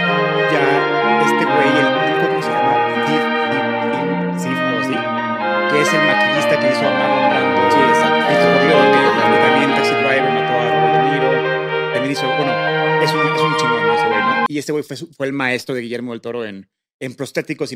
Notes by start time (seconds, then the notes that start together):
0.05 D#3 G#4 C5 D#5
0.30 D#5
0.54 D3 G4 A#4 F5
0.78 F4
1.01 D2 G#5
1.25 A#5
1.48 C3 D#4 C5 G#5
1.72 G5
1.95 D#3 G4 D#5
2.20 C5
2.44 A#2 D#4 A#4 G#5
2.95 A#3 G5
3.44 A#2 D4
3.94 F2
4.43 C3 D#4 D#5
4.92 A#2 D#4 G5
5.17 A#5
5.40 G#2 F4 C5 G#5
5.64 C6
5.87 D#4 D#5
6.11 G#5
6.36 A#2 D4 D5 F5
6.83 G#2 C5 G5
7.06 G#5
7.30 G2 D#4 A#4 G5
7.54 A#5
7.79 D#2
8.02 G5
8.26 F2 G#4 D5 F5
8.73 G#2 G#4 C5 G#5
8.98 A#5
9.20 A#2 D#4 A#4 G#5
9.44 G5
9.68 A#2 G#4 F5
10.18 D#3 G4 D#5
10.69 G4
11.19 A#4
11.44 C5
11.68 A#4
11.94 D5
12.16 D#3 C5 G5
12.41 F5
12.66 A#4 G5
12.90 A#5
13.15 A#4 D6
13.39 C6
13.63 A#4 A#5
13.88 G#5
14.11 D#2 C5 G5
14.35 G#5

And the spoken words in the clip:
ya este güey, el, no me acuerdo cómo se llama, Steve, Steve, Steve, Steve, algo así, que es el maquillista que hizo a Marlon Brando, sí, exacto. Vito, Corleone, y también Taxi Driver mató a Robert De Niro. También hizo, bueno, es un, es un chingón, ¿no? Ese güey, ¿no? Y ese güey fue, fue el maestro de Guillermo del Toro en, en prostéticos y